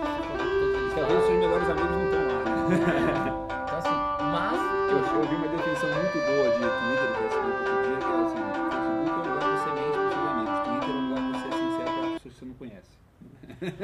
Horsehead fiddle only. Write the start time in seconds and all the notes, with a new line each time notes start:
0.02 D4
0.19 E4
0.35 G4
1.05 A4
1.56 G4
1.76 G4
2.45 E4
4.22 D4
4.58 G4
5.10 E4
5.26 D4
5.61 C5
5.77 C5
5.96 D5
6.64 C5
7.17 A4
7.32 G4
8.02 E4
8.33 E4
8.39 D4
8.56 E4
9.26 G4
9.43 G4
9.60 A4
9.95 G4
10.11 E4
10.46 D4
10.80 C4
11.51 E4